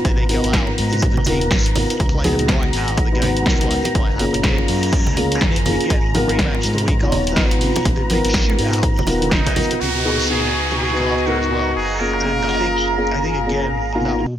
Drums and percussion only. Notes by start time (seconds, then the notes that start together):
0.05 kick, closed hi-hat
0.29 open hi-hat
0.44 closed hi-hat
0.53 kick, snare, closed hi-hat
0.67 muted conga
0.78 open hi-hat
0.93 closed hi-hat
1.02 kick, closed hi-hat
1.17 low conga
1.26 open hi-hat, low conga
1.41 closed hi-hat
1.51 kick, snare
1.66 closed hi-hat
1.75 open hi-hat, low conga
1.90 closed hi-hat
2.00 kick, closed hi-hat
2.24 open hi-hat, high conga
2.39 closed hi-hat
2.48 kick, snare, closed hi-hat
2.63 muted conga
2.73 open hi-hat
2.88 closed hi-hat
2.97 kick, closed hi-hat
3.22 open hi-hat, low conga
3.37 closed hi-hat
3.46 kick, snare
3.61 closed hi-hat, muted conga
3.71 open hi-hat
3.85 closed hi-hat, muted conga
3.95 kick, closed hi-hat
4.19 open hi-hat
4.34 closed hi-hat
4.43 kick, snare, closed hi-hat
4.58 muted conga
4.68 open hi-hat
4.83 closed hi-hat
4.93 kick, closed hi-hat
5.07 low conga
5.17 open hi-hat, low conga
5.32 closed hi-hat
5.41 kick, snare
5.56 closed hi-hat
5.66 open hi-hat, low conga
5.81 closed hi-hat
5.90 kick, closed hi-hat
6.14 open hi-hat, high conga
6.29 closed hi-hat
6.39 kick, snare, closed hi-hat
6.55 muted conga
6.63 open hi-hat
6.78 closed hi-hat
6.88 kick, closed hi-hat
7.12 open hi-hat, low conga
7.27 closed hi-hat
7.36 kick, snare
7.51 closed hi-hat, muted conga
7.61 open hi-hat
7.76 closed hi-hat, muted conga
7.85 kick, closed hi-hat
8.10 open hi-hat, high conga
8.25 closed hi-hat
8.34 kick, snare, closed hi-hat
8.50 muted conga
8.59 open hi-hat
8.73 closed hi-hat
8.83 kick, closed hi-hat
8.98 high conga, low conga
9.07 open hi-hat, muted conga, low conga
9.22 closed hi-hat
9.31 kick, snare
9.46 kick, closed hi-hat
9.56 open hi-hat, high conga, low conga
9.71 closed hi-hat